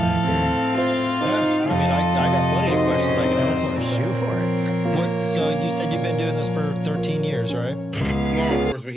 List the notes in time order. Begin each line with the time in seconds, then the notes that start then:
Already playing: A2 F3 A4 F5
0.24 A3 C4
0.74 F4 C5
1.20 C4 D#4
1.68 F2 F4 A4 D#5
2.20 C3
2.67 D#4 F#4 A4 C5
2.94 C#4
3.19 C4
3.23 D#4
3.75 A#2 C4 A#4 C#5
4.32 F3
4.85 A#3 F4 A#4
5.39 C#4
5.92 A#2
6.44 F3
6.96 F4 A#4
7.50 C#4
7.99 C#2 B3 G#4 F5
8.50 C#4 F4 G#4